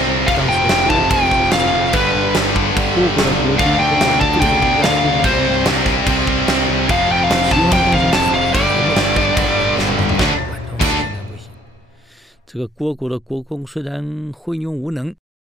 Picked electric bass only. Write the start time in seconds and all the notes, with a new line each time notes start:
0.07 C2
0.28 F1
0.49 F1
0.70 F1
0.90 F1
1.11 F1
1.31 F1
1.52 F1
1.73 F1
1.94 G1
2.15 G1
2.35 G1
2.77 G1
3.17 G1
3.38 C2
3.60 D2
3.80 D2
4.01 D2
4.21 D2
4.42 D2
4.63 D2
4.83 D2
5.04 D2
5.24 C2
5.45 C2
5.66 C2
6.07 C2
6.48 C2
6.69 C2
6.89 F1
7.09 F1
7.30 F1
7.52 F1
7.72 F1
7.93 F1
8.13 F1
8.34 F1
8.55 G1
8.74 G1
8.95 G1
9.37 G1
9.77 G1
9.98 G1
10.20 D2
10.81 D2